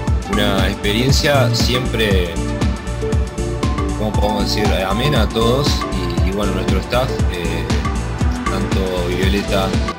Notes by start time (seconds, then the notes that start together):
Already playing: D4 F4 A4 D5 A5 A6
0.07 kick, closed hi-hat
0.22 closed hi-hat
0.32 A#1 C4 D4 F4 A4, open hi-hat, high woodblock
0.58 kick, snare, closed hi-hat
0.73 closed hi-hat
0.84 A#1, open hi-hat
0.98 C4 D4 F4 A4, closed hi-hat
1.09 kick, closed hi-hat
1.23 snare, closed hi-hat
1.34 A#2 C4 D4 F4 A4, open hi-hat
1.60 kick, snare, closed hi-hat
1.74 C4 D4 F4 G4, closed hi-hat, high woodblock
1.85 A#1, open hi-hat
2.00 closed hi-hat
2.11 F4 A4 A5 A6, kick, closed hi-hat
2.25 closed hi-hat
2.36 A#1 A3 D4 F4 A4, open hi-hat
2.61 kick, snare, closed hi-hat
2.76 closed hi-hat
2.87 A#1, open hi-hat
3.01 A3 D4 F4 A4, closed hi-hat
3.12 kick, closed hi-hat
3.27 closed hi-hat
3.37 A#1 A3 D4 F4 A4, open hi-hat
3.63 C6, kick, snare, closed hi-hat
3.77 A3 D4 F4 G4, kick, closed hi-hat, high woodblock
3.89 A#1, open hi-hat
4.14 A5, kick, closed hi-hat
4.29 A5, closed hi-hat
4.39 A#1 A3 D4 F4 A4, open hi-hat
4.65 G5, kick, snare, closed hi-hat
4.79 G5, closed hi-hat
4.90 A#1 C6, open hi-hat
5.04 A3 D4 F4 A4 C6, closed hi-hat
5.16 kick, closed hi-hat
5.30 snare, closed hi-hat
5.41 A#1 A3 D4 F4 A4 C6, open hi-hat
5.66 kick, snare, closed hi-hat
5.81 A3 D4 F4 G4, closed hi-hat, high woodblock
5.92 A#1, open hi-hat
6.17 kick, closed hi-hat, riser
6.32 closed hi-hat
6.42 A#1 A3 D4 F4 A4, open hi-hat
6.68 kick, snare, closed hi-hat
6.83 closed hi-hat
6.94 A#1, open hi-hat
7.08 A3 D4 F4 A4, closed hi-hat
7.19 kick, closed hi-hat
7.34 closed hi-hat
7.44 A#1 A3 D4 F4 A4, open hi-hat
7.70 kick, snare, closed hi-hat
7.84 A3 D4 F4 G4, kick, closed hi-hat, high woodblock
7.95 A#1, open hi-hat
8.21 kick, closed hi-hat
8.36 closed hi-hat
8.46 A#1 A3 D4 F4 A4, open hi-hat, high woodblock
8.61 closed hi-hat
8.71 kick, snare, closed hi-hat
8.87 closed hi-hat
8.97 A#1, open hi-hat
9.11 A3 D4 F4 A4, closed hi-hat
9.23 kick, closed hi-hat
9.37 snare, closed hi-hat
9.47 A#1 A3 D4 F4 A4, open hi-hat
9.63 closed hi-hat
9.73 kick, snare, closed hi-hat
9.88 A3 D4 F4 A4, closed hi-hat, high woodblock